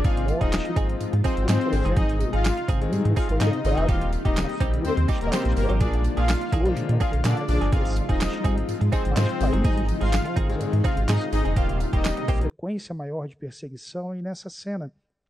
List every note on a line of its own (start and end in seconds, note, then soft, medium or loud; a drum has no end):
0.00 1.69 F3 medium
0.00 3.85 G#3 medium
0.00 1.69 F4 medium
0.04 0.32 G#1 loud
0.04 3.85 C3 medium
0.04 0.31 F3 medium
0.04 0.31 G#3 medium
0.04 0.27 C4 medium
0.04 0.31 C4 medium
0.04 5.76 D#4 medium
0.04 0.31 D#4 medium
0.04 0.27 D#4 medium
0.04 0.31 F4 medium
0.04 0.14 F4 medium
0.04 0.27 G#4 medium
0.04 0.14 F5 loud
0.04 kick loud
0.04 closed hi-hat medium
0.04 tambourine soft
0.17 closed hi-hat medium
0.28 muted clean electric guitar stroke soft
0.28 closed hi-hat medium
0.28 tambourine soft
0.41 0.59 D#1 medium
0.41 0.67 F3 medium
0.41 0.67 G#3 medium
0.41 0.67 C4 medium
0.41 0.55 C4 medium
0.41 0.55 D#4 medium
0.41 0.67 D#4 medium
0.41 0.75 D#4 medium
0.41 0.67 F4 medium
0.41 0.55 G#4 medium
0.41 0.74 D#5 medium
0.41 kick medium
0.41 closed hi-hat medium
0.53 snare loud
0.53 clap loud
0.53 closed hi-hat loud
0.53 tambourine loud
0.65 muted clean electric guitar stroke soft
0.65 closed hi-hat medium
0.76 0.94 G#1 medium
0.76 1.12 F3 medium
0.76 1.12 G#3 medium
0.76 0.95 C4 medium
0.76 1.12 C4 medium
0.76 1.12 D#4 medium
0.76 0.89 D#4 medium
0.76 1.12 F4 medium
0.76 0.88 G#4 loud
0.76 kick medium
0.76 closed hi-hat medium
0.76 tambourine soft
0.89 muted clean electric guitar stroke soft
0.89 closed hi-hat soft
1.00 1.06 G#2 soft
1.00 closed hi-hat medium
1.00 tambourine soft
1.13 1.22 G#2 loud
1.13 muted clean electric guitar stroke soft
1.13 closed hi-hat medium
1.24 1.42 F3 medium
1.24 1.42 G#3 medium
1.24 1.43 C4 medium
1.24 1.42 C4 medium
1.24 1.34 C4 medium
1.24 1.42 D#4 medium
1.24 1.37 D#4 medium
1.24 1.43 F4 loud
1.24 1.36 G#4 loud
1.24 1.34 C5 medium
1.24 kick medium
1.24 closed hi-hat medium
1.24 tambourine medium
1.37 1.46 G#1 medium
1.37 muted clean electric guitar stroke medium
1.37 closed hi-hat medium
1.48 1.58 G#2 loud
1.48 1.72 F3 medium
1.48 1.71 G#3 medium
1.48 1.67 C4 medium
1.48 1.71 C4 medium
1.48 1.83 C4 medium
1.48 1.71 D#4 medium
1.48 1.61 D#4 medium
1.48 1.73 F4 loud
1.48 1.60 G#4 medium
1.48 1.83 C5 medium
1.48 snare medium
1.48 clap loud
1.48 closed hi-hat loud
1.48 tambourine loud
1.61 muted clean electric guitar stroke soft
1.61 closed hi-hat medium
1.72 1.82 G#1 loud
1.72 2.50 D#3 medium
1.72 5.77 D#3 medium
1.72 2.50 G#3 medium
1.72 2.50 C4 medium
1.72 2.50 D#4 medium
1.72 3.86 G#4 medium
1.72 2.50 G#4 medium
1.72 muted clean electric guitar stroke medium
1.72 open hi-hat medium
1.72 tambourine medium
1.85 1.94 G1 loud
1.85 1.95 C4 medium
1.85 1.96 D#4 medium
1.85 1.96 G#4 medium
1.85 closed hi-hat medium
1.96 2.24 G#1 loud
1.96 2.19 C4 medium
1.96 2.19 D#4 medium
1.96 2.06 D#4 medium
1.96 2.19 G#4 loud
1.96 2.06 D#5 loud
1.96 kick loud
1.96 closed hi-hat medium
2.09 closed hi-hat medium
2.20 muted clean electric guitar stroke soft
2.20 closed hi-hat medium
2.20 tambourine soft
2.33 2.51 G#1 medium
2.33 2.47 C4 medium
2.33 2.47 D#4 medium
2.33 2.67 F4 medium
2.33 2.47 G#4 medium
2.33 2.66 F5 medium
2.33 closed hi-hat medium
2.44 snare loud
2.44 clap loud
2.44 closed hi-hat loud
2.44 tambourine medium
2.57 muted clean electric guitar stroke medium
2.57 closed hi-hat medium
2.68 2.86 G#1 medium
2.68 2.87 C4 medium
2.68 2.81 D#4 medium
2.68 2.80 G#4 medium
2.68 kick loud
2.68 closed hi-hat medium
2.68 tambourine soft
2.81 3.42 D#3 medium
2.81 3.42 G#3 medium
2.81 3.42 C4 medium
2.81 3.42 D#4 medium
2.81 3.42 G#4 loud
2.81 muted clean electric guitar stroke soft
2.81 closed hi-hat soft
2.92 2.98 G#2 medium
2.92 closed hi-hat medium
2.92 tambourine medium
3.05 3.14 G#2 loud
3.05 muted clean electric guitar stroke medium
3.05 closed hi-hat medium
3.16 3.35 C4 medium
3.16 3.29 D#4 medium
3.16 3.26 F4 medium
3.16 3.28 G#4 loud
3.16 3.26 F5 medium
3.16 kick medium
3.16 closed hi-hat medium
3.16 tambourine medium
3.29 3.38 G#1 medium
3.29 muted clean electric guitar stroke soft
3.29 closed hi-hat medium
3.40 3.50 G#2 loud
3.40 3.59 C4 loud
3.40 3.53 D#4 medium
3.40 3.50 D#4 medium
3.40 3.52 G#4 loud
3.40 3.50 D#5 medium
3.40 snare loud
3.40 clap loud
3.40 closed hi-hat loud
3.40 tambourine loud
3.53 muted clean electric guitar stroke soft
3.53 closed hi-hat medium
3.64 3.74 G#1 loud
3.64 3.82 D#3 medium
3.64 3.82 G#3 medium
3.64 3.82 C4 medium
3.64 3.82 D#4 medium
3.64 3.74 D#4 medium
3.64 3.83 F4 medium
3.64 3.74 D#5 medium
3.64 muted clean electric guitar stroke soft
3.64 open hi-hat medium
3.64 tambourine medium
3.77 3.86 F1 medium
3.77 3.87 C4 medium
3.77 3.88 D#4 medium
3.77 3.89 G#4 medium
3.77 closed hi-hat medium
3.88 4.16 D#1 loud
3.88 5.79 C3 medium
3.88 4.15 G3 medium
3.88 5.79 G3 medium
3.88 4.15 A#3 medium
3.88 7.69 A#3 medium
3.88 4.11 C4 medium
3.88 4.15 C4 medium
3.88 4.15 D#4 medium
3.88 4.11 D#4 medium
3.88 3.98 F4 medium
3.88 4.15 G4 medium
3.88 4.11 G4 loud
3.88 3.98 F5 loud
3.88 kick loud
3.88 closed hi-hat medium
3.88 tambourine soft
4.01 closed hi-hat medium
4.13 closed hi-hat medium
4.13 tambourine soft
4.25 4.43 D#1 loud
4.25 4.51 G3 medium
4.25 4.51 A#3 medium
4.25 4.51 C4 medium
4.25 4.39 C4 medium
4.25 4.51 D#4 medium
4.25 4.39 D#4 medium
4.25 4.59 D#4 medium
4.25 4.39 G4 medium
4.25 4.51 G4 medium
4.25 4.58 D#5 medium
4.25 kick loud
4.25 closed hi-hat medium
4.37 snare loud
4.37 clap loud
4.37 closed hi-hat loud
4.37 tambourine loud
4.49 muted clean electric guitar stroke medium
4.49 closed hi-hat medium
4.60 4.78 A#1 medium
4.60 4.96 G3 medium
4.60 4.96 A#3 medium
4.60 4.79 C4 medium
4.60 4.96 C4 medium
4.60 4.96 D#4 medium
4.60 4.73 D#4 medium
4.60 4.96 G4 medium
4.60 4.72 G4 medium
4.60 kick medium
4.60 closed hi-hat medium
4.60 tambourine soft
4.73 muted clean electric guitar stroke medium
4.73 closed hi-hat soft
4.84 4.90 D#2 medium
4.84 4.94 C4 medium
4.84 4.94 C5 medium
4.84 closed hi-hat medium
4.84 tambourine soft
4.97 5.06 D#2 loud
4.97 muted clean electric guitar stroke soft
4.97 closed hi-hat medium
5.08 5.26 G3 medium
5.08 5.26 A#3 medium
5.08 5.27 C4 medium
5.08 5.26 C4 medium
5.08 5.26 D#4 medium
5.08 5.21 D#4 medium
5.08 5.26 G4 loud
5.08 5.20 G4 medium
5.08 kick medium
5.08 closed hi-hat medium
5.08 tambourine medium
5.21 5.30 D#1 medium
5.21 5.30 A#3 medium
5.21 5.29 A#4 medium
5.21 muted clean electric guitar stroke medium
5.21 closed hi-hat medium
5.32 5.68 G3 medium
5.32 5.68 A#3 medium
5.32 5.51 C4 medium
5.32 5.68 C4 medium
5.32 5.42 C4 medium
5.32 5.68 D#4 medium
5.32 5.45 D#4 medium
5.32 5.68 G4 loud
5.32 5.44 G4 loud
5.32 5.42 C5 medium
5.32 snare loud
5.32 clap loud
5.32 closed hi-hat loud
5.32 tambourine loud
5.45 5.54 A#1 medium
5.45 muted clean electric guitar stroke soft
5.45 closed hi-hat medium
5.56 5.66 G1 loud
5.56 5.66 A#3 medium
5.56 5.66 A#4 medium
5.56 muted clean electric guitar stroke soft
5.56 open hi-hat medium
5.56 tambourine medium
5.69 5.82 G#1 medium
5.69 5.80 C4 medium
5.69 5.80 D#4 medium
5.69 5.81 G4 medium
5.69 closed hi-hat medium
5.80 6.08 A#1 loud
5.80 7.71 D3 medium
5.80 6.42 F3 medium
5.80 9.37 F3 medium
5.80 6.42 G#3 medium
5.80 11.53 G#3 medium
5.80 6.03 A#3 medium
5.80 6.42 A#3 medium
5.80 6.42 D4 medium
5.80 6.03 D4 medium
5.80 5.90 D4 medium
5.80 9.37 F4 medium
5.80 6.42 F4 medium
5.80 6.03 G#4 medium
5.80 5.90 D5 loud
5.80 kick loud
5.80 closed hi-hat medium
5.80 tambourine soft
5.93 closed hi-hat medium
6.04 muted clean electric guitar stroke soft
6.04 closed hi-hat medium
6.04 tambourine soft
6.17 6.35 A#1 medium
6.17 6.31 A#3 medium
6.17 6.31 D4 medium
6.17 6.51 F4 medium
6.17 6.31 G#4 medium
6.17 6.50 F5 medium
6.17 closed hi-hat medium
6.28 snare loud
6.28 clap loud
6.28 closed hi-hat loud
6.28 tambourine medium
6.41 muted clean electric guitar stroke soft
6.41 closed hi-hat medium
6.52 6.70 A#1 medium
6.52 6.71 A#3 medium
6.52 6.65 D4 loud
6.52 6.64 G#4 loud
6.52 kick medium
6.52 closed hi-hat medium
6.52 tambourine soft
6.65 7.26 F3 medium
6.65 7.26 G#3 medium
6.65 7.26 A#3 medium
6.65 7.26 D4 medium
6.65 7.26 F4 loud
6.65 muted clean electric guitar stroke soft
6.65 closed hi-hat soft
6.76 6.82 A#2 medium
6.76 closed hi-hat medium
6.76 tambourine medium
6.89 6.98 A#2 loud
6.89 muted clean electric guitar stroke soft
6.89 closed hi-hat medium
7.00 7.19 A#3 loud
7.00 7.13 D4 loud
7.00 7.10 F4 medium
7.00 7.12 G#4 loud
7.00 7.10 F5 medium
7.00 kick medium
7.00 closed hi-hat medium
7.00 tambourine medium
7.13 7.22 A#1 medium
7.13 muted clean electric guitar stroke soft
7.13 closed hi-hat medium
7.24 7.34 A#2 loud
7.24 7.43 A#3 medium
7.24 7.37 D4 loud
7.24 7.34 D4 medium
7.24 7.36 G#4 loud
7.24 7.34 D5 medium
7.24 snare medium
7.24 clap loud
7.24 closed hi-hat loud
7.24 tambourine loud
7.37 muted clean electric guitar stroke soft
7.37 closed hi-hat medium
7.48 7.58 A#1 loud
7.48 7.66 F3 medium
7.48 7.66 G#3 medium
7.48 7.66 A#3 medium
7.48 7.67 D4 medium
7.48 7.58 D4 medium
7.48 7.67 F4 medium
7.48 7.58 D5 medium
7.48 muted clean electric guitar stroke soft
7.48 open hi-hat medium
7.48 tambourine medium
7.61 7.70 G1 medium
7.61 7.72 A#3 soft
7.61 7.72 D4 medium
7.61 7.72 G#4 medium
7.61 closed hi-hat medium
7.72 8.00 G#1 loud
7.72 12.50 C3 medium
7.72 7.99 F3 medium
7.72 7.99 G#3 medium
7.72 7.95 C4 medium
7.72 7.99 C4 medium
7.72 12.50 D#4 medium
7.72 7.99 D#4 medium
7.72 7.95 D#4 medium
7.72 7.99 F4 medium
7.72 7.82 F4 medium
7.72 7.95 G#4 medium
7.72 7.82 F5 loud
7.72 kick loud
7.72 closed hi-hat medium
7.72 tambourine soft
7.85 closed hi-hat medium
7.96 muted clean electric guitar stroke soft
7.96 closed hi-hat medium
7.96 tambourine soft
8.09 8.27 D#1 medium
8.09 8.35 F3 medium
8.09 8.35 G#3 medium
8.09 8.35 C4 medium
8.09 8.23 C4 medium
8.09 8.35 D#4 medium
8.09 8.23 D#4 medium
8.09 8.43 D#4 medium
8.09 8.35 F4 medium
8.09 8.23 G#4 medium
8.09 8.43 D#5 medium
8.09 kick medium
8.09 closed hi-hat medium
8.20 snare loud
8.20 clap loud
8.20 closed hi-hat loud
8.20 tambourine medium
8.33 muted clean electric guitar stroke medium
8.33 closed hi-hat medium
8.44 8.62 G#1 medium
8.44 8.80 F3 medium
8.44 8.80 G#3 medium
8.44 8.63 C4 medium
8.44 8.80 C4 medium
8.44 8.80 D#4 medium
8.44 8.56 D#4 medium
8.44 8.80 F4 medium
8.44 8.56 G#4 medium
8.44 kick medium
8.44 closed hi-hat medium
8.44 tambourine soft
8.57 muted clean electric guitar stroke medium
8.57 closed hi-hat soft
8.69 8.74 G#2 medium
8.69 closed hi-hat medium
8.69 tambourine medium
8.81 8.90 G#2 loud
8.81 muted clean electric guitar stroke soft
8.81 closed hi-hat medium
8.92 9.10 F3 medium
8.92 9.10 G#3 medium
8.92 9.11 C4 medium
8.92 9.10 C4 medium
8.92 9.02 C4 medium
8.92 9.10 D#4 medium
8.92 9.04 D#4 loud
8.92 9.11 G#4 medium
8.92 9.04 G#4 loud
8.92 9.02 C5 medium
8.92 kick medium
8.92 closed hi-hat medium
8.92 tambourine medium
9.05 9.14 G#1 medium
9.05 muted clean electric guitar stroke soft
9.05 closed hi-hat medium
9.16 9.26 G#2 loud
9.16 9.40 F3 medium
9.16 9.39 G#3 medium
9.16 9.35 C4 medium
9.16 9.39 C4 medium
9.16 9.51 C4 medium
9.16 9.29 D#4 medium
9.16 9.39 D#4 medium
9.16 9.41 F4 loud
9.16 9.28 G#4 loud
9.16 9.51 C5 medium
9.16 snare loud
9.16 clap loud
9.16 closed hi-hat loud
9.16 tambourine medium
9.29 muted clean electric guitar stroke medium
9.29 closed hi-hat medium
9.40 9.50 G#1 loud
9.40 10.17 D#3 medium
9.40 11.54 D#3 medium
9.40 10.17 G#3 medium
9.40 10.18 C4 medium
9.40 10.18 D#4 medium
9.40 11.54 G#4 medium
9.40 10.18 G#4 medium
9.40 muted clean electric guitar stroke soft
9.40 open hi-hat medium
9.40 tambourine medium
9.53 9.62 G1 loud
9.53 9.63 C4 medium
9.53 9.63 D#4 medium
9.53 9.64 G#4 medium
9.53 closed hi-hat medium
9.64 9.92 G#1 loud
9.64 9.86 C4 loud
9.64 9.87 D#4 medium
9.64 9.74 D#4 medium
9.64 9.87 G#4 loud
9.64 9.74 D#5 loud
9.64 kick loud
9.64 closed hi-hat medium
9.64 tambourine soft
9.77 closed hi-hat medium
9.88 muted clean electric guitar stroke soft
9.88 closed hi-hat medium
9.88 tambourine soft
10.01 10.19 G#1 medium
10.01 10.15 C4 medium
10.01 10.15 D#4 medium
10.01 10.35 F4 medium
10.01 10.15 G#4 medium
10.01 10.34 F5 medium
10.01 closed hi-hat medium
10.13 snare loud
10.13 clap loud
10.13 closed hi-hat loud
10.13 tambourine loud
10.25 muted clean electric guitar stroke medium
10.25 closed hi-hat medium
10.36 10.54 G#1 medium
10.36 10.55 C4 medium
10.36 10.48 D#4 medium
10.36 10.48 G#4 medium
10.36 kick medium
10.36 closed hi-hat medium
10.49 11.10 D#3 medium
10.49 11.10 G#3 medium
10.49 11.10 C4 medium
10.49 11.10 D#4 medium
10.49 11.10 G#4 loud
10.49 muted clean electric guitar stroke soft
10.49 closed hi-hat soft
10.60 10.66 G#2 medium
10.60 closed hi-hat medium
10.60 tambourine medium
10.73 10.82 G#2 loud
10.73 muted clean electric guitar stroke soft
10.73 closed hi-hat medium
10.84 11.03 C4 medium
10.84 10.97 D#4 medium
10.84 10.94 F4 medium
10.84 10.96 G#4 loud
10.84 10.94 F5 medium
10.84 kick medium
10.84 closed hi-hat medium
10.84 tambourine medium
10.97 11.06 G#1 loud
10.97 muted clean electric guitar stroke medium
10.97 closed hi-hat medium
11.08 11.18 G#2 loud
11.08 11.27 C4 medium
11.08 11.21 D#4 medium
11.08 11.18 D#4 medium
11.08 11.20 G#4 loud
11.08 11.18 D#5 medium
11.08 snare loud
11.08 clap loud
11.08 closed hi-hat loud
11.08 tambourine loud
11.21 muted clean electric guitar stroke medium
11.21 closed hi-hat medium
11.32 11.42 G#1 loud
11.32 11.50 D#3 medium
11.32 11.50 G#3 medium
11.32 11.50 C4 medium
11.32 11.50 D#4 medium
11.32 11.42 D#4 medium
11.32 11.50 G#4 medium
11.32 11.42 D#5 medium
11.32 muted clean electric guitar stroke soft
11.32 open hi-hat medium
11.32 tambourine medium
11.45 11.54 F1 medium
11.45 11.56 C4 medium
11.45 11.56 D#4 medium
11.45 11.57 G#4 medium
11.45 closed hi-hat medium
11.56 11.84 D#1 loud
11.56 11.83 G3 medium
11.56 12.50 G3 medium
11.56 11.78 A#3 medium
11.56 11.83 A#3 medium
11.56 12.50 A#3 medium
11.56 11.83 C4 medium
11.56 11.79 C4 medium
11.56 11.83 D#4 medium
11.56 11.66 F4 medium
11.56 12.50 G4 medium
11.56 11.83 G4 medium
11.56 11.79 G4 medium
11.56 11.66 F5 loud
11.56 kick loud
11.56 closed hi-hat medium
11.56 tambourine soft
11.69 closed hi-hat medium
11.80 muted clean electric guitar stroke soft
11.80 closed hi-hat medium
11.80 tambourine soft
11.93 12.11 D#1 medium
11.93 12.19 G3 medium
11.93 12.19 A#3 medium
11.93 12.07 A#3 medium
11.93 12.19 C4 medium
11.93 12.07 C4 medium
11.93 12.19 D#4 medium
11.93 12.27 D#4 medium
11.93 12.07 G4 medium
11.93 12.20 G4 loud
11.93 12.26 D#5 medium
11.93 kick medium
11.93 closed hi-hat medium
12.05 snare loud
12.05 clap loud
12.05 closed hi-hat loud
12.05 tambourine loud
12.17 muted clean electric guitar stroke medium
12.17 closed hi-hat medium
12.28 12.46 A#1 loud
12.28 12.50 G3 medium
12.28 12.47 A#3 medium
12.28 12.50 A#3 medium
12.28 12.50 C4 medium
12.28 12.41 C4 medium
12.28 12.50 D#4 medium
12.28 12.50 G4 medium
12.28 12.40 G4 loud
12.28 kick medium
12.28 closed hi-hat medium
12.28 tambourine soft
12.41 muted clean electric guitar stroke medium
12.41 closed hi-hat soft